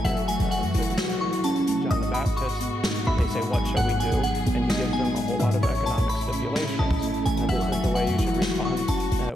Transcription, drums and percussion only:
0.05 closed hi-hat
0.17 closed hi-hat
0.28 closed hi-hat
0.39 closed hi-hat
0.51 closed hi-hat
0.63 closed hi-hat
0.74 closed hi-hat, open hi-hat
0.82 closed hi-hat
0.90 closed hi-hat
0.98 snare
1.09 closed hi-hat
1.33 closed hi-hat
1.44 closed hi-hat
1.56 closed hi-hat
1.67 closed hi-hat
1.91 closed hi-hat
2.03 closed hi-hat
2.14 closed hi-hat
2.25 closed hi-hat
2.37 closed hi-hat
2.49 closed hi-hat
2.60 closed hi-hat
2.84 snare
2.95 closed hi-hat
3.18 kick, closed hi-hat
3.30 closed hi-hat
3.42 closed hi-hat
3.53 closed hi-hat
3.65 closed hi-hat
3.77 closed hi-hat
3.89 closed hi-hat
4.00 closed hi-hat
4.12 closed hi-hat
4.23 closed hi-hat
4.35 closed hi-hat
4.46 closed hi-hat
4.70 snare
4.81 closed hi-hat
5.05 closed hi-hat
5.16 closed hi-hat
5.28 closed hi-hat
5.39 closed hi-hat
5.51 closed hi-hat
5.63 closed hi-hat
5.75 closed hi-hat
5.86 closed hi-hat
5.98 closed hi-hat
6.09 closed hi-hat
6.21 closed hi-hat
6.32 closed hi-hat
6.56 snare
6.67 closed hi-hat
6.91 kick, closed hi-hat
7.02 closed hi-hat
7.14 closed hi-hat
7.26 closed hi-hat
7.37 closed hi-hat
7.49 closed hi-hat
7.61 closed hi-hat
7.72 closed hi-hat
7.84 closed hi-hat
7.96 closed hi-hat
8.07 closed hi-hat
8.19 closed hi-hat, open hi-hat
8.26 closed hi-hat
8.34 closed hi-hat
8.42 snare
8.53 closed hi-hat
8.77 closed hi-hat
8.88 closed hi-hat
9.00 closed hi-hat
9.12 closed hi-hat

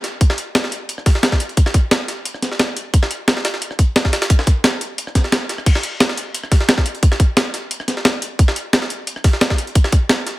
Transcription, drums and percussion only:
0.04 snare, closed hi-hat
0.21 kick, closed hi-hat
0.30 cross-stick, snare
0.38 closed hi-hat
0.55 snare, closed hi-hat
0.64 snare
0.72 closed hi-hat
0.89 closed hi-hat
0.98 cross-stick
1.06 kick, snare, closed hi-hat, open hi-hat
1.15 snare
1.23 snare, closed hi-hat
1.32 kick, snare
1.40 closed hi-hat
1.49 closed hi-hat
1.57 kick, closed hi-hat
1.66 cross-stick, snare
1.74 kick, closed hi-hat
1.91 snare, closed hi-hat
2.08 snare, closed hi-hat
2.25 closed hi-hat
2.34 cross-stick
2.42 snare, closed hi-hat
2.52 snare
2.59 snare, closed hi-hat
2.77 closed hi-hat
2.94 kick, closed hi-hat
3.03 cross-stick, snare
3.11 closed hi-hat
3.28 snare, closed hi-hat
3.37 snare
3.45 snare, closed hi-hat
3.54 snare
3.62 closed hi-hat
3.71 cross-stick
3.79 kick, closed hi-hat
3.96 snare, closed hi-hat
4.05 kick, snare
4.13 snare, closed hi-hat
4.22 snare, closed hi-hat
4.30 kick, closed hi-hat
4.39 cross-stick, snare
4.47 kick, closed hi-hat
4.64 snare, closed hi-hat
4.81 closed hi-hat
4.98 closed hi-hat
5.07 cross-stick
5.15 kick, snare, closed hi-hat
5.24 snare
5.32 snare, closed hi-hat
5.49 snare, closed hi-hat
5.58 cross-stick
5.66 kick, closed hi-hat, crash
5.75 cross-stick, snare
5.83 closed hi-hat
6.00 snare, closed hi-hat
6.09 snare
6.17 closed hi-hat
6.34 closed hi-hat
6.43 cross-stick
6.52 kick, snare, closed hi-hat, open hi-hat
6.61 snare
6.69 snare, closed hi-hat
6.78 kick, snare
6.86 closed hi-hat
6.95 closed hi-hat
7.03 kick, closed hi-hat
7.12 cross-stick, snare
7.20 kick, closed hi-hat
7.37 snare, closed hi-hat
7.54 snare, closed hi-hat
7.71 closed hi-hat
7.80 cross-stick
7.88 snare, closed hi-hat
7.97 snare
8.05 snare, closed hi-hat
8.22 closed hi-hat
8.39 kick, closed hi-hat
8.48 cross-stick, snare
8.56 closed hi-hat
8.73 snare, closed hi-hat
8.82 snare
8.90 closed hi-hat
9.07 closed hi-hat
9.16 cross-stick
9.24 kick, snare, closed hi-hat, open hi-hat
9.33 snare
9.41 snare, closed hi-hat
9.50 kick, snare
9.58 closed hi-hat
9.67 closed hi-hat
9.75 kick, closed hi-hat
9.84 cross-stick, snare
9.92 kick, closed hi-hat
10.09 snare, closed hi-hat
10.27 snare, closed hi-hat

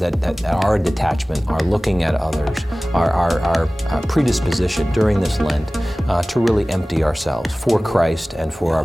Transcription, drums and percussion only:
0.13 kick
0.38 closed hi-hat
0.52 mid tom
0.62 finger snap, kick
0.86 closed hi-hat
1.01 mid tom
1.11 kick
1.35 closed hi-hat, mid tom
1.60 finger snap, kick
1.84 closed hi-hat
2.08 kick
2.33 closed hi-hat, percussion blips
2.47 mid tom, percussion blips
2.57 finger snap, kick
2.82 closed hi-hat
2.96 mid tom
3.06 kick
3.30 closed hi-hat
3.45 percussion blips
3.55 finger snap, kick
3.79 closed hi-hat
4.03 kick, ride
4.18 snare
4.28 closed hi-hat, ride
4.42 snare, mid tom
4.52 finger snap, kick, snare, ride
4.76 closed hi-hat, ride
4.91 mid tom
5.01 kick, ride
5.25 closed hi-hat, mid tom, ride
5.40 ride
5.50 finger snap, kick, snare, ride
5.74 closed hi-hat, ride
5.99 kick
6.23 closed hi-hat
6.47 finger snap, kick
6.72 closed hi-hat
6.96 kick
7.21 closed hi-hat
7.45 finger snap, kick
7.69 closed hi-hat

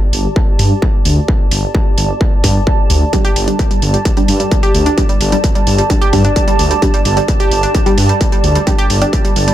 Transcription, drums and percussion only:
0.13 open hi-hat
0.36 kick
0.59 open hi-hat
0.82 kick
1.05 open hi-hat
1.28 kick
1.51 open hi-hat
1.75 kick
1.98 open hi-hat
2.21 kick
2.44 kick, open hi-hat
2.67 kick
2.90 open hi-hat
3.13 kick, closed hi-hat
3.25 closed hi-hat
3.36 open hi-hat
3.48 closed hi-hat
3.59 kick, closed hi-hat
3.71 closed hi-hat
3.82 open hi-hat
3.94 closed hi-hat
4.05 kick, closed hi-hat
4.17 closed hi-hat
4.28 open hi-hat
4.40 closed hi-hat
4.51 kick, closed hi-hat
4.63 closed hi-hat
4.75 open hi-hat
4.86 closed hi-hat
4.98 kick, closed hi-hat
5.09 closed hi-hat
5.21 open hi-hat
5.32 closed hi-hat
5.44 kick, closed hi-hat
5.55 closed hi-hat
5.67 open hi-hat
5.78 closed hi-hat
5.90 kick, closed hi-hat
6.02 closed hi-hat
6.13 kick, open hi-hat
6.25 closed hi-hat
6.36 kick, closed hi-hat
6.48 closed hi-hat
6.59 open hi-hat
6.71 closed hi-hat
6.82 kick, closed hi-hat
6.94 closed hi-hat
7.05 open hi-hat
7.17 closed hi-hat
7.28 kick, closed hi-hat
7.40 closed hi-hat
7.51 open hi-hat
7.63 closed hi-hat
7.75 kick, closed hi-hat
7.86 closed hi-hat
7.98 open hi-hat
8.09 closed hi-hat
8.21 kick, closed hi-hat
8.32 closed hi-hat
8.44 open hi-hat
8.55 closed hi-hat
8.67 kick, closed hi-hat
8.78 closed hi-hat
8.90 open hi-hat
9.02 closed hi-hat
9.13 kick, closed hi-hat
9.25 closed hi-hat
9.36 open hi-hat
9.48 closed hi-hat

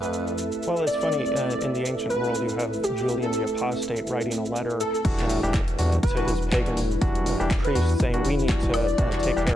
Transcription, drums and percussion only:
0.03 cabasa
0.14 cabasa
0.27 cabasa
0.38 cabasa
0.52 cabasa
0.63 cabasa
0.77 cabasa
0.87 cabasa
1.01 cabasa
1.12 cabasa
1.26 cabasa
1.36 cabasa
1.50 cabasa
1.61 cabasa
1.75 cabasa
1.86 cabasa
1.99 cabasa
2.10 cabasa
2.24 cabasa
2.35 cabasa
2.49 cabasa
2.59 cabasa
2.73 cabasa
2.84 cabasa
2.98 cabasa
3.09 cabasa
3.22 cabasa
3.33 cabasa
3.47 cabasa
3.58 cabasa
3.72 cabasa
3.82 cabasa
3.96 cabasa
4.07 cabasa
4.21 cabasa
4.31 cabasa
4.45 cabasa
4.56 cabasa
4.70 cabasa
4.81 cabasa
4.95 cabasa
5.05 kick, closed hi-hat, crash, cabasa
5.19 clap, closed hi-hat, cabasa
5.29 open hi-hat, cabasa
5.44 cabasa
5.54 kick, clap, closed hi-hat, cabasa
5.68 closed hi-hat, cabasa
5.79 open hi-hat, cabasa
5.92 closed hi-hat, cabasa
6.03 kick, closed hi-hat, cabasa
6.17 closed hi-hat, cabasa
6.28 open hi-hat, cabasa
6.42 cabasa
6.52 kick, clap, closed hi-hat, cabasa
6.66 closed hi-hat, cabasa
6.77 open hi-hat, cabasa
6.91 cabasa
7.01 kick, closed hi-hat, cabasa
7.15 closed hi-hat, cabasa
7.26 open hi-hat, cabasa
7.40 cabasa
7.51 kick, clap, closed hi-hat, cabasa
7.65 closed hi-hat, cabasa
7.75 open hi-hat, cabasa
7.89 closed hi-hat, cabasa
8.00 kick, closed hi-hat, cabasa
8.14 closed hi-hat, cabasa
8.25 open hi-hat, cabasa
8.39 cabasa
8.49 kick, clap, closed hi-hat, cabasa
8.63 kick, closed hi-hat, cabasa
8.74 open hi-hat, cabasa, high woodblock
8.88 cabasa
8.98 kick, closed hi-hat, cabasa
9.12 clap, closed hi-hat, cabasa
9.23 open hi-hat, cabasa
9.37 cabasa
9.47 kick, clap, closed hi-hat, cabasa

